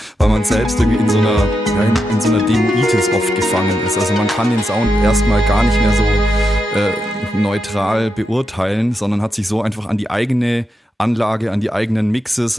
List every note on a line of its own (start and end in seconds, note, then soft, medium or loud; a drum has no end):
0.20 2.54 G#3 medium
0.20 0.49 G#3 medium
0.20 0.82 G#3 medium
0.20 0.33 G#4 medium
0.20 kick medium
0.20 shaker soft
0.36 0.48 B4 medium
0.50 0.72 G#1 medium
0.50 0.67 B3 medium
0.50 3.01 G#4 medium
0.50 0.59 D#5 medium
0.50 shaker medium
0.63 3.00 D#5 medium
0.63 0.70 G#5 medium
0.69 2.53 B4 medium
0.79 1.11 B3 medium
0.79 1.07 D#4 medium
0.79 0.85 B5 medium
0.79 kick medium
0.79 shaker medium
0.94 1.02 G#4 medium
1.08 1.31 G#2 medium
1.08 1.68 D#4 medium
1.08 1.25 G#4 medium
1.08 1.21 G#4 medium
1.08 shaker medium
1.23 1.35 B4 medium
1.37 1.54 B4 medium
1.37 1.46 D#5 medium
1.37 kick loud
1.37 shaker medium
1.52 1.57 G#5 medium
1.66 1.78 G#1 medium
1.66 1.94 G#3 medium
1.66 1.72 B5 loud
1.66 shaker medium
1.81 2.03 G#2 medium
1.81 1.89 G#4 medium
1.95 2.24 B3 medium
1.95 2.08 G#4 medium
1.95 kick loud
1.95 clap medium
1.95 shaker soft
2.10 2.22 B4 medium
2.10 shaker soft
2.24 2.47 G#1 medium
2.24 2.53 D#4 loud
2.24 2.33 D#5 medium
2.24 shaker medium
2.39 2.44 G#5 medium
2.52 3.70 F#3 medium
2.52 3.44 F4 loud
2.52 2.82 F#4 medium
2.52 2.59 A#5 loud
2.52 kick loud
2.52 shaker medium
2.65 2.77 F#4 medium
2.65 4.58 A#4 medium
2.81 3.05 F#1 medium
2.81 4.17 C#4 medium
2.81 2.96 F#4 medium
2.81 3.11 A#4 loud
2.81 shaker medium
2.98 3.10 A#4 medium
3.06 4.58 A#5 medium
3.12 3.40 F#3 medium
3.12 3.20 C#5 medium
3.12 kick loud
3.12 shaker medium
3.27 3.32 F#5 medium
3.41 3.64 F#2 loud
3.41 3.58 A#3 medium
3.41 4.58 D#4 loud
3.41 3.47 A#5 loud
3.41 shaker medium
3.56 3.64 F#4 medium
3.69 4.57 D#3 medium
3.69 3.98 F#3 medium
3.69 3.83 F#4 medium
3.69 kick loud
3.69 shaker medium
3.82 4.58 D#4 medium
3.86 3.98 A#4 medium
4.00 4.11 D#1 medium
4.00 4.17 A#3 medium
4.00 4.09 D#5 medium
4.00 shaker medium
4.14 4.37 D#2 medium
4.14 4.20 F#5 medium
4.28 4.57 D#4 medium
4.28 4.34 A#5 loud
4.28 kick loud
4.28 clap medium
4.28 shaker medium
4.44 4.52 F#4 medium
4.44 shaker soft
4.58 6.58 G#1 medium
4.58 7.96 G#3 medium
4.58 5.13 G#3 loud
4.58 7.97 G#4 medium
4.58 5.13 G#4 medium
4.58 kick loud
4.58 crash medium
4.68 7.97 G#4 medium
5.06 7.97 B4 medium
5.14 7.97 D#5 medium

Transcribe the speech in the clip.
weil man selbst irgendwie in so einer, ja, in, in so einer Demoitis oft gefangen ist. Also man kann den Sound erstmal gar nicht mehr so äh, neutral beurteilen, sondern hat sich so einfach an die eigene Anlage, an die eigenen Mixes,